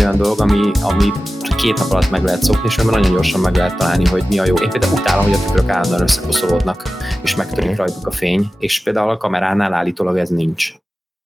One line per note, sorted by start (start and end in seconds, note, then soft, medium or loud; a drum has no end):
0.00 0.12 A3 medium
0.00 0.12 C#4 medium
0.00 0.12 E4 medium
0.00 0.12 G#4 medium
0.00 0.12 C#5 medium
0.13 0.21 C#2 medium
0.13 muted clean electric guitar stroke medium
0.13 closed hi-hat soft
0.24 muted clean electric guitar stroke soft
0.24 open hi-hat medium
0.24 shaker medium
0.38 0.46 A1 medium
0.38 1.49 A3 medium
0.38 1.49 C#4 medium
0.38 1.49 E4 medium
0.38 1.50 C#5 medium
0.38 1.49 G#5 medium
0.38 closed hi-hat medium
0.38 high conga medium
0.38 shaker soft
0.49 0.69 G#4 medium
0.49 0.70 A4 medium
0.49 0.70 C#5 loud
0.49 kick loud
0.49 closed hi-hat soft
0.49 shaker medium
0.64 closed hi-hat soft
0.75 0.85 A2 medium
0.75 kick medium
0.75 open hi-hat loud
0.75 shaker medium
0.89 0.97 E2 medium
0.89 1.15 G#4 medium
0.89 1.15 A4 medium
0.89 1.15 C#5 loud
0.89 closed hi-hat medium
0.89 shaker soft
1.00 kick loud
1.00 clap loud
1.00 closed hi-hat medium
1.00 shaker medium
1.15 closed hi-hat soft
1.15 high conga medium
1.15 shaker soft
1.26 open hi-hat medium
1.26 shaker medium
1.40 muted clean electric guitar stroke soft
1.40 closed hi-hat soft
1.40 shaker soft
1.51 1.61 G#1 loud
1.51 1.88 B3 medium
1.51 1.88 C#4 medium
1.51 1.84 E4 loud
1.51 1.88 E4 medium
1.51 1.84 G#4 loud
1.51 1.88 G#4 medium
1.51 1.85 C#5 loud
1.51 1.88 C#5 loud
1.51 kick loud
1.51 closed hi-hat medium
1.51 shaker medium
1.66 closed hi-hat soft
1.66 shaker soft
1.77 open hi-hat loud
1.77 high conga medium
1.77 low conga medium
1.77 shaker medium
1.91 1.99 G#1 medium
1.91 2.39 B3 medium
1.91 2.39 C#4 medium
1.91 2.39 E4 medium
1.91 2.39 G#4 medium
1.91 2.39 F#5 medium
1.91 closed hi-hat medium
1.91 shaker soft
2.03 kick loud
2.03 clap loud
2.03 closed hi-hat medium
2.03 shaker medium
2.16 2.24 C#2 medium
2.16 muted clean electric guitar stroke medium
2.16 closed hi-hat soft
2.27 muted clean electric guitar stroke soft
2.27 open hi-hat medium
2.27 shaker loud
2.42 2.50 G#1 medium
2.42 2.56 B3 loud
2.42 2.56 C#4 medium
2.42 2.56 E4 medium
2.42 2.56 G#4 medium
2.42 2.57 C#5 loud
2.42 closed hi-hat medium
2.42 high conga medium
2.42 shaker soft
2.53 2.73 E4 medium
2.53 2.73 G#4 medium
2.53 2.74 C#5 loud
2.53 kick loud
2.53 closed hi-hat medium
2.53 shaker medium
2.68 closed hi-hat soft
2.78 3.52 B3 medium
2.78 3.52 C#4 medium
2.78 3.52 E4 medium
2.78 3.53 G#4 medium
2.78 3.53 C#5 medium
2.78 kick medium
2.78 clap medium
2.78 open hi-hat loud
2.78 low conga medium
2.78 shaker medium
2.92 3.09 G#1 loud
2.92 3.18 E4 medium
2.92 3.19 G#4 medium
2.92 3.19 C#5 loud
2.92 closed hi-hat medium
2.92 shaker soft
3.04 kick loud
3.04 clap loud
3.04 closed hi-hat medium
3.04 shaker soft
3.19 3.26 D#2 loud
3.19 closed hi-hat soft
3.19 high conga medium
3.19 shaker soft
3.30 open hi-hat medium
3.30 shaker medium
3.43 3.51 G#1 medium
3.43 muted clean electric guitar stroke soft
3.43 closed hi-hat medium
3.43 shaker soft
3.54 3.91 A3 medium
3.54 3.91 C#4 medium
3.54 3.91 E4 medium
3.54 3.87 F#4 loud
3.54 3.91 F#4 medium
3.54 3.88 A4 loud
3.54 3.91 C#5 medium
3.54 3.88 E5 loud
3.54 kick loud
3.54 closed hi-hat medium
3.54 shaker medium
3.69 closed hi-hat soft
3.69 shaker soft
3.81 open hi-hat loud
3.81 high conga medium
3.81 low conga medium
3.81 shaker loud
3.94 4.02 F#1 medium
3.94 4.19 A3 medium
3.94 4.19 C#4 medium
3.94 4.19 E4 medium
3.94 4.19 F#4 medium
3.94 4.19 C#5 medium
3.94 closed hi-hat medium
3.94 low conga medium
3.94 shaker soft
4.06 kick loud
4.06 clap loud
4.06 closed hi-hat medium
4.06 shaker medium
4.19 4.28 B1 medium
4.19 muted clean electric guitar stroke medium
4.19 closed hi-hat soft
4.19 shaker soft
4.31 muted clean electric guitar stroke soft
4.31 open hi-hat medium
4.31 shaker medium
4.45 4.53 F#1 medium
4.45 4.80 A3 medium
4.45 4.80 C#4 medium
4.45 4.80 E4 medium
4.45 4.80 F#4 medium
4.45 4.80 C#5 medium
4.45 closed hi-hat medium
4.45 high conga medium
4.45 shaker soft
4.56 4.76 F#4 medium
4.56 4.77 A4 medium
4.56 4.77 E5 loud
4.56 closed hi-hat medium
4.56 shaker soft
4.71 closed hi-hat soft
4.71 shaker soft
4.82 4.92 F#2 loud
4.82 4.98 A3 medium
4.82 4.99 C#4 medium
4.82 4.99 E4 medium
4.82 4.99 F#4 medium
4.82 4.99 C#5 loud
4.82 clap medium
4.82 open hi-hat loud
4.82 shaker loud
4.96 5.21 F#4 loud
4.96 5.22 A4 medium
4.96 5.07 E5 loud
4.96 muted picked electric bass stroke soft
4.96 closed hi-hat medium
4.96 shaker soft
5.07 5.39 F#1 medium
5.07 5.55 A5 medium
5.07 clap loud
5.07 closed hi-hat medium
5.07 shaker medium
5.22 closed hi-hat soft
5.22 high conga medium
5.22 shaker soft
5.33 5.56 A3 medium
5.33 5.56 C#4 medium
5.33 5.56 E4 medium
5.33 5.56 F#4 medium
5.33 5.56 C#5 medium
5.33 open hi-hat medium
5.33 shaker loud
5.47 5.55 F#1 loud
5.47 muted clean electric guitar stroke soft
5.47 closed hi-hat medium
5.47 shaker soft
5.58 5.67 B1 loud
5.58 5.95 A3 medium
5.58 5.95 B3 medium
5.58 5.95 D#4 medium
5.58 9.66 F#4 medium
5.58 5.95 F#4 medium
5.58 5.95 B4 loud
5.58 9.66 F#5 medium
5.58 kick loud
5.58 closed hi-hat medium
5.74 closed hi-hat soft
5.84 open hi-hat loud
5.84 high conga medium
5.84 low conga medium
5.98 6.06 B1 medium
5.98 6.46 A3 medium
5.98 6.46 B3 medium
5.98 6.46 D#4 medium
5.98 6.46 F#4 medium
5.98 6.46 D#5 medium
5.98 closed hi-hat medium
6.09 muted clean electric guitar stroke soft
6.09 kick loud
6.09 clap loud
6.09 closed hi-hat medium
6.23 6.31 D#2 medium
6.23 muted clean electric guitar stroke medium
6.23 closed hi-hat soft
6.34 6.60 A4 loud
6.34 6.60 B4 medium
6.34 6.61 D#5 loud
6.34 open hi-hat medium
6.49 6.57 B1 medium
6.49 6.63 A3 medium
6.49 6.63 B3 medium
6.49 6.63 D#4 medium
6.49 6.63 F#4 medium
6.49 6.63 B4 loud
6.49 closed hi-hat medium
6.49 high conga medium
6.60 kick loud
6.60 closed hi-hat soft
6.74 closed hi-hat soft
6.85 7.59 A3 medium
6.85 7.59 B3 medium
6.85 7.60 D#4 medium
6.85 7.60 F#4 medium
6.85 7.00 A4 loud
6.85 7.00 B4 loud
6.85 7.60 B4 medium
6.85 7.01 D#5 loud
6.85 kick medium
6.85 clap medium
6.85 open hi-hat loud
6.85 low conga medium
7.00 7.15 B1 loud
7.00 closed hi-hat medium
7.11 muted clean electric guitar stroke soft
7.11 kick loud
7.11 clap loud
7.11 closed hi-hat medium
7.25 7.33 F#2 medium
7.25 7.62 A4 medium
7.25 7.62 B4 medium
7.25 7.62 D#5 medium
7.25 closed hi-hat soft
7.36 open hi-hat medium
7.36 high conga medium
7.51 7.58 B1 medium
7.51 closed hi-hat medium
7.62 7.71 A1 medium
7.62 7.98 A3 medium
7.62 7.98 C#4 medium
7.62 7.98 E4 medium
7.62 7.98 G#4 medium
7.62 7.99 C#5 medium
7.62 kick loud
7.62 closed hi-hat medium
7.77 closed hi-hat soft
7.88 open hi-hat loud
8.02 8.09 A1 medium
8.02 8.26 A3 medium
8.02 8.26 C#4 medium
8.02 8.26 E4 medium
8.02 8.26 G#4 medium
8.02 8.26 C#5 medium
8.02 closed hi-hat medium
8.12 muted clean electric guitar stroke soft
8.12 kick loud
8.12 clap loud
8.12 closed hi-hat soft
8.26 8.34 C#2 medium
8.26 muted clean electric guitar stroke medium
8.26 closed hi-hat soft
8.38 8.63 G#4 loud
8.38 8.64 A4 loud
8.38 8.64 C#5 loud
8.38 open hi-hat medium
8.52 8.60 A1 medium
8.52 9.62 A3 medium
8.52 9.62 C#4 medium
8.52 9.63 E4 medium
8.52 9.63 C#5 medium
8.52 9.63 G#5 medium
8.52 closed hi-hat soft
8.64 kick loud
8.64 closed hi-hat soft
8.78 closed hi-hat soft
8.89 8.99 A2 medium
8.89 9.03 G#4 loud
8.89 9.03 A4 medium
8.89 9.04 C#5 loud
8.89 kick medium
8.89 open hi-hat loud
9.04 9.11 E2 medium
9.04 closed hi-hat soft
9.14 muted clean electric guitar stroke soft
9.14 kick loud
9.14 clap loud
9.14 closed hi-hat soft
9.28 9.65 G#4 medium
9.28 9.65 A4 medium
9.28 9.66 C#5 medium
9.28 closed hi-hat soft
9.40 open hi-hat medium
9.54 closed hi-hat soft